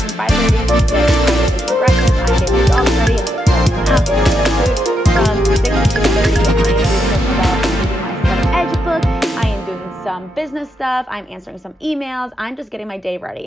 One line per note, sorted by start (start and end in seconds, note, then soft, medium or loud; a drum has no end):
0.09 closed hi-hat medium
0.29 0.47 D1 loud
0.29 0.46 F3 medium
0.29 0.46 A3 medium
0.29 0.46 C4 medium
0.29 0.46 D4 medium
0.29 0.46 D5 medium
0.29 0.46 D6 loud
0.29 closed hi-hat medium
0.48 1.06 A#1 medium
0.48 1.06 F3 medium
0.48 1.06 A#3 medium
0.48 1.06 C4 medium
0.48 1.06 D4 medium
0.48 1.06 A4 loud
0.48 0.54 A#4 medium
0.48 1.06 A5 loud
0.48 kick loud
0.48 closed hi-hat medium
0.59 0.63 A4 medium
0.68 0.71 F4 loud
0.68 0.81 D5 loud
0.68 closed hi-hat medium
0.79 0.84 A#4 medium
0.79 kick loud
0.79 closed hi-hat medium
0.88 1.44 D5 medium
0.88 0.92 D5 medium
0.88 closed hi-hat medium
0.99 1.04 F5 loud
1.08 1.44 A#1 loud
1.08 1.46 F3 loud
1.08 1.46 A#3 medium
1.08 1.46 C4 medium
1.08 1.46 D4 medium
1.08 1.46 A4 loud
1.08 1.14 A#4 medium
1.08 1.46 A5 loud
1.08 snare medium
1.08 closed hi-hat soft
1.14 closed hi-hat medium
1.19 1.22 A4 medium
1.28 1.30 F4 loud
1.28 snare loud
1.28 closed hi-hat medium
1.39 1.44 A#4 medium
1.48 1.52 D5 medium
1.48 kick medium
1.48 closed hi-hat medium
1.59 1.64 F5 loud
1.59 closed hi-hat medium
1.68 1.74 A#4 medium
1.68 2.24 C5 loud
1.68 closed hi-hat medium
1.79 1.82 A4 medium
1.88 2.06 A#1 loud
1.88 2.05 F3 medium
1.88 2.05 A#3 medium
1.88 2.05 C4 medium
1.88 2.05 D4 medium
1.88 1.90 F4 loud
1.88 2.05 C5 medium
1.88 2.05 C6 medium
1.88 closed hi-hat medium
1.98 2.03 A#4 medium
1.98 high woodblock medium
2.07 2.65 A#1 loud
2.07 2.65 F3 medium
2.07 2.65 A#3 medium
2.07 2.65 C4 medium
2.07 2.65 D4 medium
2.07 2.65 A4 medium
2.07 2.11 D5 medium
2.07 2.65 A5 medium
2.07 kick loud
2.07 closed hi-hat medium
2.18 2.23 F5 loud
2.27 2.33 A#4 medium
2.27 2.34 A#4 medium
2.27 closed hi-hat medium
2.38 2.41 A4 medium
2.38 2.44 A#4 medium
2.38 kick medium
2.38 closed hi-hat medium
2.47 2.50 F4 loud
2.47 2.87 G4 loud
2.47 closed hi-hat medium
2.58 2.63 A#4 medium
2.67 3.03 A#1 loud
2.67 3.05 F3 loud
2.67 3.05 A#3 medium
2.67 3.05 C4 medium
2.67 3.05 D4 medium
2.67 3.05 A4 loud
2.67 2.71 D5 medium
2.67 3.05 A5 loud
2.67 kick loud
2.67 closed hi-hat soft
2.73 closed hi-hat medium
2.78 2.83 F5 loud
2.78 high woodblock medium
2.87 2.93 A#4 medium
2.87 snare loud
2.87 closed hi-hat medium
2.98 3.01 A4 medium
3.07 3.09 F4 loud
3.07 kick loud
3.07 closed hi-hat medium
3.07 high woodblock medium
3.18 3.23 A#4 medium
3.18 closed hi-hat medium
3.27 3.31 D5 medium
3.27 closed hi-hat medium
3.38 3.42 F5 loud
3.46 3.65 A#1 loud
3.46 3.64 F3 medium
3.46 3.64 A#3 medium
3.46 3.64 C4 medium
3.46 3.64 D4 medium
3.46 3.52 A#4 medium
3.46 3.64 C5 loud
3.46 3.64 C6 medium
3.46 closed hi-hat medium
3.58 3.61 A4 medium
3.66 4.24 G#1 loud
3.66 4.24 F3 medium
3.66 4.24 A#3 medium
3.66 4.24 C4 medium
3.66 4.24 D#4 medium
3.66 3.69 F4 loud
3.66 4.24 G#4 loud
3.66 4.24 G#5 medium
3.66 kick loud
3.66 closed hi-hat medium
3.77 3.82 A#4 medium
3.86 3.99 D5 loud
3.86 3.90 D#5 medium
3.86 closed hi-hat medium
3.97 4.02 F5 loud
3.97 kick loud
3.97 closed hi-hat medium
4.06 4.12 A#4 medium
4.06 4.62 D5 medium
4.06 closed hi-hat medium
4.17 4.20 G#4 medium
4.26 4.62 G#1 loud
4.26 4.64 F3 loud
4.26 4.64 A#3 medium
4.26 4.64 C4 medium
4.26 4.64 D#4 medium
4.26 4.28 F4 loud
4.26 4.64 G#4 loud
4.26 4.64 G#5 loud
4.26 snare medium
4.26 closed hi-hat soft
4.32 closed hi-hat medium
4.37 4.42 A#4 medium
4.46 4.50 D#5 medium
4.46 snare loud
4.46 closed hi-hat medium
4.57 4.62 F5 loud
4.66 4.72 A#4 medium
4.66 4.73 C5 medium
4.66 kick medium
4.66 closed hi-hat medium
4.77 4.80 G#4 medium
4.77 4.82 C5 medium
4.77 closed hi-hat medium
4.86 4.88 F4 loud
4.86 4.93 A#4 medium
4.86 closed hi-hat medium
4.97 5.01 A#4 medium
4.97 5.02 A#4 medium
5.05 5.24 G#1 loud
5.05 5.23 F3 medium
5.05 5.23 A#3 medium
5.05 5.23 C4 medium
5.05 5.23 D#4 medium
5.05 5.23 C5 loud
5.05 5.09 D#5 medium
5.05 5.23 C6 medium
5.05 closed hi-hat medium
5.16 5.56 G4 loud
5.16 5.21 F5 loud
5.16 high woodblock medium
5.25 5.83 G#1 loud
5.25 5.83 F3 medium
5.25 5.83 A#3 medium
5.25 5.83 C4 medium
5.25 5.83 D#4 medium
5.25 5.83 G#4 loud
5.25 5.31 A#4 medium
5.25 5.83 G#5 medium
5.25 kick loud
5.25 closed hi-hat medium
5.36 5.39 G#4 medium
5.45 5.48 F4 loud
5.45 closed hi-hat medium
5.56 5.61 A#4 medium
5.56 kick medium
5.56 closed hi-hat medium
5.65 5.69 D#5 medium
5.65 closed hi-hat medium
5.76 5.81 F5 loud
5.85 6.33 G#1 loud
5.85 6.23 F3 loud
5.85 6.23 A#3 medium
5.85 6.23 C4 medium
5.85 6.23 D#4 medium
5.85 6.23 G#4 loud
5.85 5.91 A#4 medium
5.85 6.23 G#5 loud
5.85 kick loud
5.85 closed hi-hat medium
5.90 closed hi-hat medium
5.96 5.99 G#4 medium
5.96 high woodblock medium
6.05 6.07 F4 loud
6.05 6.17 G4 medium
6.05 snare loud
6.05 closed hi-hat medium
6.16 6.21 A#4 medium
6.25 6.81 A#4 loud
6.25 6.29 D#5 medium
6.25 kick loud
6.25 snare medium
6.25 closed hi-hat medium
6.25 high woodblock medium
6.36 6.83 G#1 loud
6.36 6.82 F3 medium
6.36 6.82 A#3 medium
6.36 6.82 C4 medium
6.36 6.82 D#4 medium
6.36 6.82 A#4 medium
6.36 6.40 F5 loud
6.36 6.82 A#5 medium
6.36 closed hi-hat medium
6.36 high woodblock medium
6.45 6.50 A#4 medium
6.45 closed hi-hat medium
6.55 6.59 G#4 medium
6.64 6.67 F4 loud
6.64 closed hi-hat medium
6.75 6.80 A#4 medium
6.82 7.42 G1 medium
6.82 7.40 F3 medium
6.82 7.42 G3 medium
6.82 7.41 A#3 medium
6.82 7.42 A#3 medium
6.82 7.42 C4 medium
6.82 7.42 F4 medium
6.82 7.42 A4 medium
6.82 kick loud
6.82 crash medium
6.82 downlifter medium
6.86 7.43 A4 loud
7.15 kick loud
7.42 7.80 G1 medium
7.42 8.40 F3 medium
7.42 7.82 G3 medium
7.42 8.41 A#3 medium
7.42 7.82 A#3 medium
7.42 7.82 C4 medium
7.42 8.41 C4 medium
7.42 7.82 F4 medium
7.42 7.82 A4 loud
7.42 snare medium
7.46 8.42 A4 medium
7.64 snare loud
7.84 kick medium
8.23 8.41 G1 medium
8.23 8.41 G3 medium
8.23 8.41 A#3 medium
8.23 8.41 C4 medium
8.23 8.41 F4 medium
8.23 8.41 C5 medium
8.41 8.99 F3 medium
8.41 9.00 A#3 medium
8.41 9.01 C4 medium
8.41 9.02 A4 loud
8.41 kick loud
8.74 kick medium
9.01 9.99 F3 medium
9.01 10.00 A#3 medium
9.01 10.00 C4 medium
9.01 kick loud
9.05 10.01 A4 medium
9.23 snare loud
9.43 kick loud